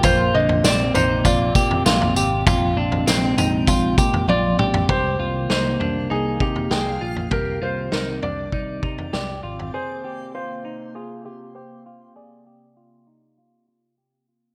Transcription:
<<
  \new Staff \with { instrumentName = "Felt piano" } { \time 4/4 \key bes \mixolydian \tempo 4 = 99 c''8 ees''8 d''8 c''8 d''2~ | d''2. d''4 | c''4 c''4 aes'8 g'8 aes'4 | bes'8 c''8 bes'8 d''4. d''4 |
c''4 c''4 aes'8 g'8 c''4 | d''2. r4 | }
  \new Staff \with { instrumentName = "Clean electric guitar" } { \time 4/4 \key bes \mixolydian f'8 d8 c'8 ees'8 f'8 g'8 f'8 g'8 | f'8 d'8 c'8 ees'8 f'8 g'8 f'8 g'8 | g'8 f'8 ees'8 d'8 ees'8 ees'8 g''8 f'8 | g'8 f'8 ees'8 d'8 ees'8 ees'8 g'8 f'8 |
aes'8 g'8 f'8 ees'8 f'8 f'8 g'8 f'8 | aes'8 g'8 f'8 ees'8 f'8 r8 g'8 f'8 | }
  \new Staff \with { instrumentName = "Ambient pad" } { \time 4/4 \key bes \mixolydian << { <c c'>1~ | <c c'>1 | <c ees>1~ | <c ees>1 |
c1~ | c1 | } \\ { bes1 | aes1 | bes1 | c'1 |
bes1~ | bes1 | } >> }
  \new Staff \with { instrumentName = "Picked electric bass" } { \clef bass \time 4/4 \key bes \mixolydian bes,,8 bes,,8 bes,,8 bes,,8 bes,,8 bes,8 bes,,8 aes,,8 | bes,,8 bes,,8 bes,,8 bes,,8 bes,,8 bes,8 bes,,8 bes,,8 | c,8 c,8 c,8 c,8 c,8 c8 c,8 bes,,8 | c,8 c,8 c,8 c,8 c,8 c8 c,8 aes,,8 |
r1 | r1 | }
  \new DrumStaff \with { instrumentName = "Drums" } \drummode { \time 4/4 <bd tamb tomfh>8. tomfh16 <sn tamb>8 <tamb tomfh>8 <bd tamb tomfh>8 <bd tamb>16 tomfh16 <sn tamb>16 tomfh16 tamb8 | <bd tamb tomfh>8. tomfh16 <sn tamb>8 <tamb tomfh>8 <bd tamb tomfh>8 <bd tamb>16 tomfh16 tommh8 toml16 tomfh16 | <bd tomfh>4 sn8 tomfh8 r8 bd16 tomfh16 sn8. tomfh16 | <bd tomfh>4 sn8 tomfh8 bd8 bd16 tomfh16 sn8. tomfh16 |
r4 r4 r4 r4 | r4 r4 r4 r4 | }
>>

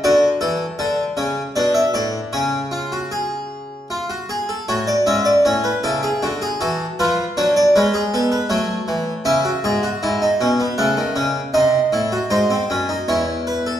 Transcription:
<<
  \new Staff \with { instrumentName = "Harpsichord" } { \time 3/4 \key fis \minor \tempo 4 = 78 << { d''8 a'8 a'8 cis''8 d''16 e''16 d''8 | cis''2~ cis''8 r8 | cis''16 d''16 e''16 d''16 cis''16 b'16 a'16 gis'16 fis'8 a'8 | b'8 cis''16 d''16 b'16 gis'16 a'16 b'16 cis''4 |
e''2 fis''4 | dis''4 bis'4 cis''8 b'16 a'16 | } \\ { fis'2 d'4 | cis'8 eis'16 fis'16 gis'4 eis'16 fis'16 gis'16 a'16 | fis'8 cis'8 cis'8 e'8 r16 gis'16 fis'8 | eis'8 d'8 cis'8 b8 a4 |
e'16 fis'16 gis'16 fis'16 e'16 dis'16 cis'16 b16 a8 cis'8 | dis'8 e'16 fis'16 dis'16 bis16 cis'16 dis'16 e'4 | } >> }
  \new Staff \with { instrumentName = "Harpsichord" } { \clef bass \time 3/4 \key fis \minor d8 e8 d8 cis8 b,8 a,8 | cis2~ cis8 r8 | a,8 gis,8 a,8 cis8 d8 e8 | eis8 fis8 gis4 fis8 e8 |
cis8 gis,8 gis,8 b,8 cis16 dis16 cis8 | bis,8 a,8 gis,8 fis,8 e,4 | }
>>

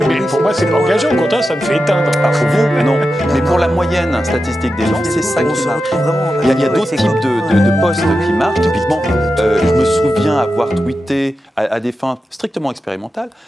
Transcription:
<<
  \new Staff \with { instrumentName = "Flute" } { \time 3/4 \key a \minor \tempo 4 = 113 g'16 c''16 a'16 b'16 c''16 a'8 b'16 c''16 d''16 e''8 | d''8 c''16 b'16 c''16 b'8 a'16 f'16 a'8 b'16 | b'4 c''4 r4 | e'16 f'8 g'16 a'16 b'8 c''8 b'8 a'16 |
g'16 c''16 a'16 b'16 c''16 a'8 b'16 c''16 d''16 e''8 | e'16 f'8 g'16 a'16 b'8 c''16 b'8 a'8 | a'4 gis'4. r8 | }
  \new Staff \with { instrumentName = "Oboe" } { \time 3/4 \key a \minor e'4 a'4 g'4 | f'2 a'4 | e'4 e'16 f'8 g'16 gis'16 a'8 b'16 | c''2 e''4 |
e''4 a''4 g''4 | a''2 f''4 | e''2~ e''8 r8 | }
  \new Staff \with { instrumentName = "Harpsichord" } { \time 3/4 \key a \minor <c' e'>2. | <a f'>2. | <a e'>2 <gis b e'>4 | <a c' e'>2. |
<c' e'>2. | <a c' f'>2 <b f'>4 | <b e'>2. | }
  \new Staff \with { instrumentName = "Harpsichord" } { \clef bass \time 3/4 \key a \minor c4 a,4 b,4 | d2. | e,2~ e,8 r8 | a,4 b,4 d4 |
c4 a,4 g,4 | f,4 e,4 d,4 | e,4 gis,4 f,4 | }
  \new Staff \with { instrumentName = "Cello" } { \clef bass \time 3/4 \key a \minor c4 a,4 b,4 | d2. | e,2~ e,8 r8 | a,4 b,4 d4 |
c4 a,4 g,4 | f,4 e,4 d,4 | e,4 gis,4 f,4 | }
>>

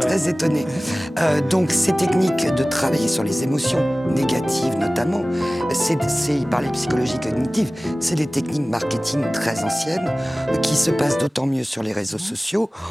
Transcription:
<<
  \new Staff \with { instrumentName = "Grand piano" } { \time 3/4 \key e \minor \tempo 4 = 146 <dis' dis''>8 <dis' dis''>8 <b b'>4. r8 | <b b'>4. <g' g''>8 <fis' fis''>8 <e' e''>8 | <d' d''>8 <d' d''>8 <b b'>4. r8 | \key a \minor \tuplet 3/2 { c''16 d''16 <c' c''>4~ } <c' c''>8 <a' a''>8 <g' g''>8 <e' e''>8 |
<f' f''>4. <c'' c'''>8 <b' b''>8 <a' a''>8 | <f' f''>4. <g' g''>8 <fis' fis''>8 <dis' dis''>8 | <a a'>4 <gis gis'>4. r8 | <a' c''>8. d''16 <c'' e''>8. f''16 <e'' g''>8. f''16 |
<c'' e''>8. e''16 <a' c''>4 <e' a'>8 <b' d''>8 | }
  \new Staff \with { instrumentName = "Grand piano" } { \clef bass \time 3/4 \key e \minor fis,4 <dis a>4 <dis a b>4 | g,4 <e g b>4 <e g b>4 | e,4 <e g>4 <e g b>4 | \key a \minor c,4 <e g c'>4 <e g c'>4 |
f,4 <f a c'>4 <f a c'>4 | d,4 <f a b>4 <dis, dis a bis>4 | e,4 <e b>4 <e b>4 | a,,4 <e a c'>2 |
c,4 <e a c'>2 | }
>>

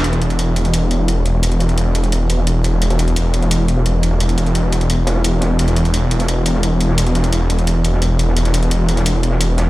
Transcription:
<<
  \new Staff \with { instrumentName = "Detuned saw bass" } { \clef bass \time 4/4 \key c \major \tempo 4 = 173 e,,1~ | e,,1~ | e,,1~ | e,,1 |
e,,1~ | e,,1~ | e,,1 | }
  \new DrumStaff \with { instrumentName = "Drums" } \drummode { \time 4/4 hh16 <hh sn>16 hh16 hh16 hh8 hh16 <hh sn>16 hh8 hh16 sn16 hh8 hh16 sn16 | hh16 hh16 <hh hho sn>16 hh16 hh8 hh16 hh16 hh8 hh16 sn16 hh8 hh16 sn16 | hh16 <hh sn>16 hh16 hh16 hh8 hh16 <hh sn>16 hh8 hh16 sn16 hh16 hh16 hh16 sn16 | hh16 hh16 <hh hho sn>16 hh16 hh8 hh16 hh16 hh8 <hh sn>16 <hh sn>16 hh8 <hh sn>8 |
hh16 <hh sn>16 hh16 hh16 hh8 hh16 <hh sn>16 hh8 hh16 sn16 hh16 hh16 hh16 sn16 | hh16 hh16 <hh hho sn>16 hh16 hh8 hh16 hh16 hh8 hh16 sn16 hh8 hh16 sn16 | hh16 <hh sn>16 hh16 hh16 hh8 hh16 <hh sn>16 hh8 hh16 sn16 hh16 hh16 <hh sn>8 | }
>>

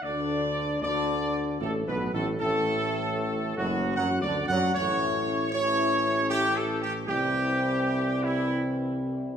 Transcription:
<<
  \new Staff \with { instrumentName = "Trumpet section" } { \time 3/4 \key d \major \tempo 4 = 77 d''4 d''4 \tuplet 3/2 { a'8 b'8 a'8 } | a'4. fis'8 \tuplet 3/2 { fis''8 d''8 fis''8 } | cis''4 cis''4 \tuplet 3/2 { g'8 a'8 g'8 } | g'4. e'8 r4 | }
  \new Staff \with { instrumentName = "French horn section" } { \time 3/4 \key d \major d'4 d'4 \tuplet 3/2 { a8 b8 a8 } | a4. fis8 \tuplet 3/2 { fis'8 d'8 fis'8 } | <cis' e'>4 <cis' e'>2 | <c' e'>2. | }
  \new Staff \with { instrumentName = "Trombone section" } { \clef bass \time 3/4 \key d \major d4 d4 \tuplet 3/2 { a,8 b,8 a,8 } | a,4. fis,8 \tuplet 3/2 { fis8 d8 fis8 } | <e a>4 <e a>2 | <e g>2. | }
  \new Staff \with { instrumentName = "Tuba" } { \clef bass \time 3/4 \key d \major d,4 d,4 \tuplet 3/2 { a,,8 b,,8 a,,8 } | a,,4. fis,,8 \tuplet 3/2 { fis,8 d,8 fis,8 } | a,,2. | c,2. | }
>>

